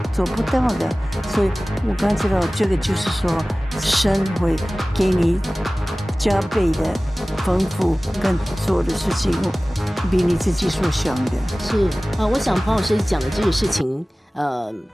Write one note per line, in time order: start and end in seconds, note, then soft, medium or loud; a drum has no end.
0.00 6.94 G#2 medium
0.00 6.94 D#3 medium
0.04 0.14 G#2 medium
0.04 kick loud
0.04 closed hi-hat medium
0.16 0.19 C#3 medium
0.26 0.34 G#1 loud
0.26 0.32 B3 medium
0.26 open hi-hat loud
0.37 0.45 G#1 loud
0.37 0.49 D#3 loud
0.37 closed hi-hat medium
0.48 0.54 G#2 medium
0.48 kick loud
0.48 clap loud
0.48 closed hi-hat medium
0.59 0.66 G#2 medium
0.59 0.67 D#3 medium
0.59 mid tom medium
0.69 0.77 G#1 medium
0.69 open hi-hat loud
0.80 0.89 G#2 loud
0.80 closed hi-hat medium
0.91 kick loud
0.91 closed hi-hat medium
1.02 1.05 C#3 medium
1.12 1.20 G#1 loud
1.12 mid tom medium
1.12 open hi-hat loud
1.23 1.31 F#1 medium
1.23 1.35 G#3 loud
1.23 closed hi-hat medium
1.34 1.57 G#2 medium
1.34 kick loud
1.34 clap loud
1.34 closed hi-hat medium
1.45 1.53 G#2 medium
1.45 mid tom medium
1.56 1.64 F#1 medium
1.56 1.62 D#3 medium
1.56 open hi-hat loud
1.67 1.82 G#1 medium
1.67 1.75 G#2 loud
1.67 closed hi-hat medium
1.77 kick loud
1.77 closed hi-hat medium
1.88 1.92 C#3 medium
1.99 2.07 G#1 loud
1.99 2.05 B3 medium
1.99 open hi-hat loud
2.10 2.17 G#1 loud
2.10 2.22 D#3 loud
2.10 closed hi-hat medium
2.20 2.26 G#2 medium
2.20 kick loud
2.20 clap loud
2.20 closed hi-hat medium
2.31 2.39 G#2 loud
2.31 2.40 D#3 medium
2.31 mid tom medium
2.42 2.50 G#1 medium
2.42 clap medium
2.42 mid tom medium
2.42 open hi-hat loud
2.53 2.62 G#2 loud
2.53 closed hi-hat medium
2.63 kick loud
2.63 closed hi-hat medium
2.75 2.82 B1 medium
2.75 2.78 C#3 medium
2.85 3.01 G#2 medium
2.85 mid tom loud
2.85 open hi-hat loud
2.96 3.08 G#3 loud
2.96 closed hi-hat medium
3.07 3.30 G#2 medium
3.07 kick loud
3.07 clap loud
3.07 closed hi-hat medium
3.18 mid tom medium
3.28 3.36 G#1 loud
3.28 3.34 D#3 medium
3.28 open hi-hat loud
3.39 3.47 D#1 medium
3.39 3.48 G#2 loud
3.39 closed hi-hat medium
3.50 kick loud
3.50 closed hi-hat medium
3.61 3.64 C#3 medium
3.71 3.79 G#1 loud
3.71 3.78 B3 medium
3.71 open hi-hat loud
3.83 3.90 G#1 loud
3.83 3.94 D#3 loud
3.83 closed hi-hat medium
3.93 3.99 G#2 medium
3.93 kick loud
3.93 clap loud
3.93 closed hi-hat medium
4.04 4.12 G#2 loud
4.04 4.13 D#3 medium
4.04 mid tom medium
4.15 4.23 G#1 medium
4.15 open hi-hat loud
4.26 4.34 G#2 loud
4.26 closed hi-hat medium
4.36 kick loud
4.36 closed hi-hat medium
4.47 4.51 C#3 medium
4.58 4.66 G#1 loud
4.58 mid tom loud
4.58 open hi-hat loud
4.69 4.76 F#1 medium
4.69 4.81 G#3 loud
4.69 closed hi-hat medium
4.79 5.02 G#2 medium
4.79 kick loud
4.79 clap loud
4.79 closed hi-hat medium
4.90 4.98 G#2 medium
4.90 mid tom medium
5.01 5.09 F#1 medium
5.01 5.07 D#3 medium
5.01 open hi-hat loud
5.12 5.27 G#1 medium
5.12 5.21 G#2 loud
5.12 closed hi-hat medium
5.22 5.32 G#2 medium
5.22 kick loud
5.22 closed hi-hat medium
5.33 5.37 C#3 medium
5.44 5.52 G#1 loud
5.44 5.50 B3 medium
5.44 open hi-hat loud
5.55 5.63 G#1 loud
5.55 5.67 D#3 loud
5.55 closed hi-hat medium
5.65 5.72 G#2 medium
5.65 kick loud
5.65 clap loud
5.65 closed hi-hat medium
5.77 5.84 G#2 medium
5.77 5.85 D#3 medium
5.77 mid tom medium
5.77 open hi-hat medium
5.87 5.95 G#1 medium
5.87 clap medium
5.87 mid tom medium
5.87 open hi-hat loud
5.98 6.07 G#2 loud
5.98 closed hi-hat medium
6.09 kick loud
6.09 closed hi-hat medium
6.20 6.27 B1 medium
6.20 6.23 C#3 medium
6.30 6.36 G#2 loud
6.30 6.46 G#2 medium
6.30 mid tom medium
6.30 open hi-hat loud
6.41 6.47 G#2 medium
6.41 closed hi-hat medium
6.52 6.61 G#2 loud
6.52 kick loud
6.52 clap loud
6.52 closed hi-hat medium
6.63 mid tom medium
6.73 6.82 F#1 loud
6.73 6.80 G#2 medium
6.73 open hi-hat loud
6.85 6.92 B1 medium
6.85 6.93 G#3 medium
6.85 closed hi-hat medium
6.85 mid tom medium
6.95 7.04 G#2 medium
6.95 13.81 G#2 medium
6.95 13.81 D#3 medium
6.95 kick loud
6.95 closed hi-hat medium
6.95 ride medium
7.06 7.10 C#3 medium
7.17 7.25 G#1 loud
7.17 7.23 B3 medium
7.17 open hi-hat loud
7.28 7.35 G#1 medium
7.28 7.40 D#3 loud
7.28 closed hi-hat medium
7.38 7.44 G#2 medium
7.38 kick loud
7.38 clap loud
7.38 closed hi-hat medium
7.38 ride medium
7.49 7.57 G#2 medium
7.49 7.58 D#3 medium
7.49 mid tom medium
7.60 7.68 G#1 loud
7.60 open hi-hat loud
7.71 7.80 G#2 loud
7.71 closed hi-hat medium
7.81 kick loud
7.81 closed hi-hat medium
7.81 ride medium
7.93 7.96 C#3 medium
8.03 8.11 G#1 loud
8.03 mid tom medium
8.03 open hi-hat loud
8.14 8.22 F#1 medium
8.14 8.26 G#3 loud
8.14 closed hi-hat medium
8.25 8.48 G#2 medium
8.25 kick loud
8.25 clap loud
8.25 closed hi-hat medium
8.25 ride medium
8.36 8.43 G#2 medium
8.36 mid tom medium
8.46 8.54 F#1 medium
8.46 8.52 D#3 medium
8.46 open hi-hat loud
8.57 8.73 G#1 medium
8.57 8.66 G#2 loud
8.57 closed hi-hat medium
8.68 8.77 G#2 medium
8.68 kick loud
8.68 closed hi-hat medium
8.68 ride medium
8.79 8.82 C#3 medium
8.89 8.97 G#1 loud
8.89 8.95 B3 medium
8.89 open hi-hat loud
9.00 9.08 G#1 loud
9.00 9.12 D#3 loud
9.00 closed hi-hat medium
9.11 9.17 G#2 medium
9.11 kick loud
9.11 clap loud
9.11 closed hi-hat medium
9.11 ride medium
9.22 9.30 G#2 loud
9.22 9.31 D#3 medium
9.22 mid tom medium
9.32 9.41 G#1 medium
9.32 clap medium
9.32 mid tom medium
9.32 open hi-hat loud
9.44 9.52 G#2 loud
9.44 closed hi-hat medium
9.54 9.58 G#2 medium
9.54 kick loud
9.54 closed hi-hat medium
9.54 ride medium
9.65 9.73 B1 medium
9.65 9.69 C#3 medium
9.76 9.91 G#2 medium
9.76 mid tom medium
9.76 open hi-hat loud
9.87 9.99 G#3 loud
9.87 closed hi-hat medium
9.97 10.21 G#2 medium
9.97 kick loud
9.97 clap loud
9.97 closed hi-hat medium
9.97 ride medium
10.08 mid tom medium
10.19 10.27 G#1 loud
10.19 10.25 D#3 medium
10.19 open hi-hat loud
10.30 10.38 D#1 medium
10.30 10.39 G#2 loud
10.30 closed hi-hat medium
10.40 10.50 G#2 medium
10.40 kick loud
10.40 closed hi-hat medium
10.40 ride medium
10.52 10.55 C#3 medium
10.62 10.70 G#1 loud
10.62 10.68 B3 medium
10.62 open hi-hat loud
10.73 10.81 G#1 loud
10.73 10.85 D#3 loud
10.73 closed hi-hat medium
10.84 10.90 G#2 medium
10.84 kick loud
10.84 clap loud
10.84 closed hi-hat medium
10.84 ride medium
10.95 11.02 G#2 loud
10.95 11.03 D#3 medium
10.95 mid tom medium
11.05 11.13 G#1 medium
11.05 open hi-hat loud
11.16 11.25 G#2 loud
11.16 closed hi-hat medium
11.27 kick loud
11.27 closed hi-hat medium
11.27 ride medium
11.38 11.41 C#3 medium
11.48 11.56 G#1 loud
11.48 mid tom medium
11.48 open hi-hat loud
11.59 11.67 F#1 medium
11.59 11.71 G#3 medium
11.59 closed hi-hat medium
11.70 11.93 G#2 medium
11.70 kick loud
11.70 clap loud
11.70 closed hi-hat medium
11.70 ride medium
11.81 11.89 G#2 medium
11.81 mid tom medium
11.91 12.00 F#1 medium
11.91 11.98 D#3 medium
11.91 open hi-hat loud
12.03 12.18 G#1 medium
12.03 12.11 G#2 loud
12.03 closed hi-hat medium
12.13 12.22 G#2 medium
12.13 kick loud
12.13 closed hi-hat medium
12.13 ride medium
12.24 12.28 C#3 medium
12.35 12.43 G#1 loud
12.35 12.41 B3 medium
12.35 open hi-hat loud
12.46 12.53 G#1 loud
12.46 12.58 D#3 loud
12.46 closed hi-hat medium
12.56 12.62 G#2 medium
12.56 kick loud
12.56 clap loud
12.56 closed hi-hat medium
12.56 ride medium
12.67 12.75 G#2 loud
12.67 12.76 D#3 medium
12.67 mid tom medium
12.78 12.86 G#1 medium
12.78 clap medium
12.78 mid tom medium
12.78 open hi-hat loud
12.89 12.98 G#2 loud
12.89 closed hi-hat medium
12.99 kick loud
12.99 closed hi-hat medium
12.99 ride medium
13.10 13.14 C#3 medium
13.21 mid tom medium
13.21 open hi-hat loud
13.32 13.40 G#1 medium
13.32 13.44 G#3 loud
13.32 closed hi-hat medium
13.42 13.66 G#2 medium
13.42 kick loud
13.42 clap loud
13.42 closed hi-hat medium
13.42 ride medium
13.54 mid tom medium
13.64 13.72 G#1 medium
13.64 13.70 D#3 medium
13.64 open hi-hat loud
13.75 13.81 G#2 loud
13.75 13.81 G#2 medium
13.75 closed hi-hat medium